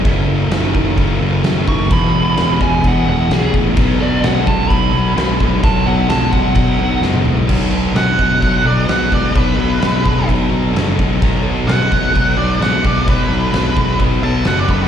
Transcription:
<<
  \new Staff \with { instrumentName = "Lead electric guitar" } { \time 4/4 \key fis \dorian \tempo 4 = 129 r2. r8 cis'''8 | b''4. gis''8 fis''8 fis''8 gis'8 r8 | r8 d''8 fis''8 a''8 b''2 | a''8 fis''8 a''8 fis''8 fis''4 r4 |
r1 | r1 | r1 | r1 | }
  \new Staff \with { instrumentName = "Lead electric guitar" } { \time 4/4 \key fis \dorian r1 | r1 | r1 | r1 |
r4 fis''4. d''8 fis''8 d''8 | b'2 r2 | r4 fis''4. d''8 fis''8 d''8 | b'2 r8 a''8 fis''16 d''16 b'16 fis'16 | }
  \new Staff \with { instrumentName = "Tonewheel organ" } { \time 4/4 \key fis \dorian << { <ais e' a'>1 | <d' g' gis'>1 | <d' dis' a'>1~ | <d' dis' a'>1 |
<d' dis' a'>1~ | <d' dis' a'>1 | \tuplet 3/2 { <e' ais' dis''>8 <dis' a' d''>4~ } <dis' a' d''>2.~ | <dis' a' d''>1 | } \\ { r1 | r1 | r1 | r1 |
<a b c' d' e' eis' g' a' b' c'' d''>8 r2. r8 | r1 | r1 | r1 | } >> }
  \new Staff \with { instrumentName = "Distorted electric guitar" } { \clef bass \time 4/4 \key fis \dorian <fis, cis>8 <fis, cis>8 <fis, dis>8 <fis, dis>8 <fis, cis>8 <fis, cis>8 <fis, dis>8 <fis, dis>8 | <e, b,>8 <e, b,>8 <e, cis>8 <e, cis>8 <e, b,>8 <e, b,>8 <e, cis>8 <e, cis>8 | <b, fis>8 <b, fis>8 <b, gis>8 <b, gis>8 <b, fis>8 <b, fis>8 <b, gis>8 <b, gis>8 | <b, fis>8 <b, fis>8 <b, gis>8 <b, gis>8 <b, fis>8 <b, fis>8 <b, gis>8 <b, gis>8 |
<b, fis>8 <b, fis>8 <b, gis>8 <b, gis>8 <b, fis>8 <b, fis>8 <b, gis>8 <b, gis>8 | <b, fis>8 <b, fis>8 <b, gis>8 <b, gis>8 <b, fis>8 <b, fis>8 <b, gis>8 <b, gis>8 | <b, fis>8 <b, fis>8 <b, gis>8 <b, gis>8 <b, fis>8 <b, fis>8 <b, gis>8 <b, gis>8 | <b, fis>8 <b, fis>8 <b, gis>8 <b, gis>8 <b, fis>8 <b, fis>8 <b, gis>8 <b, gis>8 | }
  \new Staff \with { instrumentName = "Picked electric bass" } { \clef bass \time 4/4 \key fis \dorian fis,,4 fis,,8 fis,,8 fis,,8 fis,,8 fis,,8 fis,,8 | e,,8 e,,8 e,,8 e,,8 e,,8 e,,8 b,,8 a,,8 | b,,4 b,,8 b,,8 b,,8 b,,8 b,,8 b,,8 | b,,8 b,,8 b,,8 b,,8 b,,8 b,,8 fis,,8 b,,8 |
b,,4 b,,8 b,,8 b,,8 b,,8 b,,8 b,,8 | b,,8 b,,8 b,,8 b,,8 b,,8 b,,8 fis,,8 b,,8 | b,,4 b,,8 b,,8 b,,8 b,,8 b,,8 b,,8 | b,,8 b,,8 b,,8 b,,8 b,,8 b,,8 fis,,8 fis,8 | }
  \new DrumStaff \with { instrumentName = "Drums" } \drummode { \time 4/4 <cymc bd>4 <cymc sn>8 bd8 <cymc bd>4 <cymc sn>8 bd8 | <cymc bd>4 <cymc sn>8 bd8 <cymc bd>4 <cymc sn>8 bd8 | <cymc bd>4 <cymc sn>8 bd8 <cymc bd>4 <cymc sn>8 bd8 | <cymc bd>4 <cymc sn>8 bd8 <cymc bd>4 sn16 tommh16 toml16 tomfh16 |
<cymc bd>4 <cymc sn>8 bd8 <cymc bd>4 <cymc sn>8 bd8 | <cymc bd>4 <cymc sn>8 bd8 <cymc bd>4 <cymc sn>8 bd8 | <cymc bd>4 <cymc sn>8 bd8 <cymc bd>4 <cymc sn>8 bd8 | <cymc bd>4 <cymc sn>8 bd8 <cymc bd>4 <cymc sn>8 bd8 | }
>>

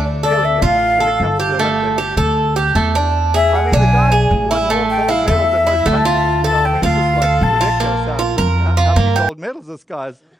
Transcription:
<<
  \new Staff \with { instrumentName = "Flute" } { \time 4/4 \key g \dorian \tempo 4 = 155 r8 d''8 e''8 f''4. r4 | r1 | r8 e''8 fis''8 gis''4. r4 | r8 g''8 f''8 e''4. a''4~ |
a''8 a''8 g''8 f''4. a''4~ | a''8 r2. r8 | }
  \new Staff \with { instrumentName = "Cuban tres" } { \time 4/4 \key g \dorian r8 a'4 f'4 a'4 g'8 | a4 g'8 a'4 g'8 a8 d'8~ | d'8 gis'4 d'4 gis'4 e'8 | a4 e'8 a'4 e'8 a8 f'8~ |
f'8 a'4 f'4 a'4 f'8 | bes4 f'8 bes'4 f'8 bes8 g'8 | }
  \new Staff \with { instrumentName = "Upright bass" } { \clef bass \time 4/4 \key g \dorian d,4. a,,4. g,,4~ | g,,4. d,4. e,4~ | e,4. b,,4. a,,4~ | a,,4. e,4. d,4~ |
d,4. d,4. bes,,4~ | bes,,4. f,4. g,4 | }
>>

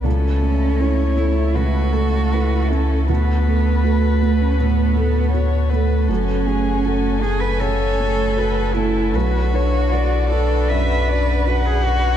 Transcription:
<<
  \new Staff \with { instrumentName = "Violin" } { \time 4/4 \key fis \minor \tempo 4 = 79 a'4 cis''4 b'8 a'8 b'8 a'8 | b'2. cis''8 b'8 | a'8 gis'8 a'4 cis''4 b'8 a'8 | b'8 cis''8 d''4 e''8 d''8 fis''4 | }
  \new Staff \with { instrumentName = "Felt piano" } { \time 4/4 \key fis \minor cis,8 <a a'>8 <e' a'>8 <a a'>8 cis,8 <a a'>8 <e' a'>8 <a a'>8 | d,8 <a a'>8 <fis' a'>8 <a a'>8 a,8 <a a'>8 <fis' a'>8 <a a'>8 | fis,8 <a gis'>8 <fis' a'>8 <a a'>8 cis8 <a a'>8 <fis' a'>8 <a a'>8 | b,,8 <d' b'>8 <fis' b'>8 <d' b'>8 fis,8 <d' b'>8 <fis' b'>8 <d' b'>8 | }
  \new Staff \with { instrumentName = "String section" } { \time 4/4 \key fis \minor << { <a a'>1~ | <a a'>1 | <a gis''>1 | <d' b'>1 | } \\ { e'1 | fis'1~ | fis'1 | fis'1 | } >> }
  \new Staff \with { instrumentName = "Cello" } { \time 4/4 \key fis \minor cis'4. e'8 fis'4. cis'8 | b4 a8. cis'16 b4. r8 | cis'4. gis'16 b'16 a'4. e'8 | fis'4. a'8 b'4~ b'16 gis'16 fis'8 | }
  \new Staff \with { instrumentName = "Sub bass" } { \clef bass \time 4/4 \key fis \minor cis,1 | d,1 | fis,,1 | b,,1 | }
>>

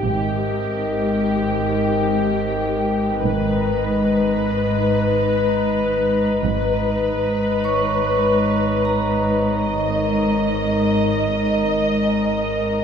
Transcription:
<<
  \new Staff \with { instrumentName = "Vibraphone" } { \time 4/4 \key gis \minor \tempo 4 = 75 r1 | r1 | r4. <cis'' cis'''>4. ais''4~ | ais''2 r4 gis''4 | }
  \new Staff \with { instrumentName = "Glass harmonica" } { \time 4/4 \key gis \minor << { <ais' g''>1 | <b' ais''>1 | <b' ais''>1 | <ais' ais''>1 | } \\ { dis''1 | dis''1 | dis''1~ | dis''1 | } >> }
  \new Staff \with { instrumentName = "Violin section" } { \time 4/4 \key gis \minor g'1 | b'1 | b'1 | dis''1 | }
  \new Staff \with { instrumentName = "Cello section" } { \clef bass \time 4/4 \key gis \minor gis,1 | gis,1 | gis,1~ | gis,1 | }
  \new Staff \with { instrumentName = "Double bass section" } { \clef bass \time 4/4 \key gis \minor gis,,4 r2. | gis,,4 r2. | gis,,4 r2. | r1 | }
  \new Staff \with { instrumentName = "Synth drone" } { \clef bass \time 4/4 \key gis \minor gis,,1 | gis,,1 | gis,,1~ | gis,,1 | }
>>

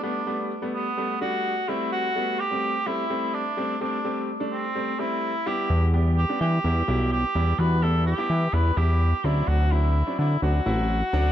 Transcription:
<<
  \new Staff \with { instrumentName = "Cor anglais" } { \time 4/4 \key a \dorian \tempo 4 = 127 d'4 r8 b4 fis'4 e'8 | fis'4 g'4 e'4 d'4 | d'4 r8 c'4 e'4 g'8~ | g'8 r8 g'8 g'4. g'4 |
b'8 a'8 g'4 b'8 g'4 e'8 | fis'8 e'4 e'8 fis'2 | }
  \new Staff \with { instrumentName = "Grand piano" } { \time 4/4 \key a \dorian <g a b>16 r16 <g a b>8 r16 <g a b>8 r16 <g a b>16 r16 <g a d'>8. r16 <g a c'>8~ | <g a c'>16 r16 <g a b>8 r16 <g a c'>8 r16 <g a c'>16 r16 <g a c'>8. r16 <g a c'>16 r16 | <g a c'>16 r16 <g a c'>8 r16 <g a d'>8 r16 <g a c'>16 r16 <g a c'>8. r16 <g b e'>8~ | <g b e'>16 r16 <g b g'>8 r16 <g b d'>8 r16 <g b e'>16 r16 <g b e'>8. r16 <g b e'>16 r16 |
<g b fis'>16 r16 <g b e'>8 r16 <g b e'>8 r16 <g b e'>16 r16 <g b e'>8. r16 <fis c' d'>8~ | <fis c' d'>16 r16 <fis c' e'>8 r16 <fis c' d'>8 r16 <fis c' d'>16 r16 <fis c' e'>8. r16 <fis c' d'>16 r16 | }
  \new Staff \with { instrumentName = "Analog synth bass" } { \clef bass \time 4/4 \key a \dorian r1 | r1 | r1 | e,4. e8 e,8 b,,4 e,8 |
e,4. e8 e,8 e,4 d,8 | d,4. d8 d,8 a,,4 d,8 | }
>>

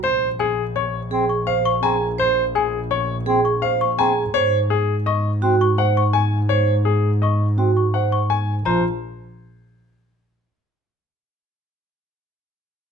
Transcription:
<<
  \new Staff \with { instrumentName = "Celesta" } { \time 6/4 \key bes \minor \tempo 4 = 167 r4 aes''8 r8 des'''8 r4 des'''8 r8 des'''8 bes''8 r8 | r4 aes''8 r8 des'''8 r4 des'''8 r8 des'''8 bes''8 r8 | r2 des'''8 r4 des'''8 r8 des'''8 aes''8 r8 | r2 des'''8 r4 des'''8 r8 des'''8 aes''8 r8 |
bes''8 r1 r4. | r1. | }
  \new Staff \with { instrumentName = "Grand piano" } { \time 6/4 \key bes \minor c''8 r8 aes'8 r8 des''8 r4. f''8 r8 aes''8 r8 | c''8 r8 aes'8 r8 des''8 r4. f''8 r8 aes''8 r8 | des''8 r8 aes'8 r8 ees''8 r4. ges''8 r8 aes''8 r8 | des''8 r8 aes'8 r8 ees''8 r4. ges''8 r8 aes''8 r8 |
c''8 r1 r4. | r1. | }
  \new Staff \with { instrumentName = "Vibraphone" } { \time 6/4 \key bes \minor c''8 r2 r8 aes'8 r8 c''8 r8 aes'8 r8 | c''8 r2 r8 aes'8 r8 c''8 r8 aes'8 r8 | c''8 r2 r8 ges'8 r8 c''8 r4. | c''8 r2 r8 ges'8 r8 c''8 r4. |
f'8 r1 r4. | r1. | }
  \new Staff \with { instrumentName = "Bass clarinet" } { \time 6/4 \key bes \minor r2. c'8 r4. c'8 r8 | r2. c'8 r4. c'8 r8 | r2. c'8 r2 r8 | r2. c'8 r2 r8 |
f8 r1 r4. | r1. | }
  \new Staff \with { instrumentName = "Double bass section" } { \clef bass \time 6/4 \key bes \minor bes,,1.~ | bes,,1. | aes,1.~ | aes,1. |
bes,,8 r1 r4. | r1. | }
>>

